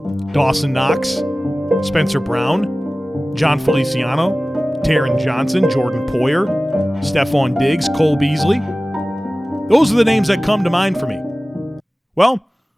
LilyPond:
\new Staff \with { instrumentName = "Felt piano" } { \time 3/4 \key g \minor \tempo 4 = 107 << { r8 bes'8. d''16 c''8 d''4 | c''4 bes'2 | r8 c''4 d''8 ees''8 d''16 c''16 | d''4 c''4. ees''8 |
d''4. f''8 g''4 | g''4 bes''4 r4 | g''4. ees''4. | } \\ { g,8 d8 d'8 c'8 d'8 d8 | g,8 g8 d'8 c'8 d'8 d8 | c8 ees8 d'8 c'8 d'8 ees8 | c8 c'8 d'8 c'8 d'8 ees8 |
g,8 d8 d'8 c'8 d'8 d8 | g,8 g8 d'8 c'8 d'8 d8 | c8 ees8 d'8 c'8 d'8 ees8 | } >> }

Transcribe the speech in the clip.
Dawson Knox, Spencer Brown, Jon Feliciano, Taron Johnson, Jordan Poyer, Stefon Diggs, Cole Beasley. Those are the names that come to mind for me. Well,